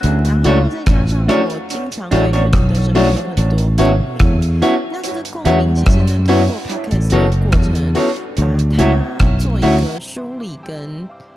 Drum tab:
HH |xxx-xxxxxxxxxxox|xxx-xxx-xxx-xxo-|xxxxxxoxxxx-xxo-|
SD |----r-r-----r---|----r-------r---|----r-------r---|
BD |----o-------o---|----o-------o---|----o-------o---|